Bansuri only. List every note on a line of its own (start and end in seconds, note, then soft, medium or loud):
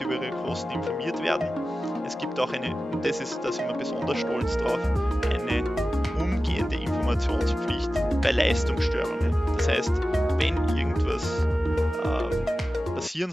4.14 4.39 A#4 medium
4.14 4.18 C5 medium
4.41 4.97 A#4 loud
4.96 5.52 G#4 loud
5.50 5.79 F#4 medium
5.78 6.32 G#4 medium
6.60 6.66 F4 loud
6.87 7.12 D#4 loud
7.14 8.19 F4 loud
8.50 8.75 A#4 loud
8.77 9.28 A#4 loud
9.31 9.82 G#4 loud
9.86 10.42 F#4 loud
10.40 10.51 E4 medium
10.51 10.96 F4 medium
10.94 11.21 G#4 loud
11.22 12.82 A#4 loud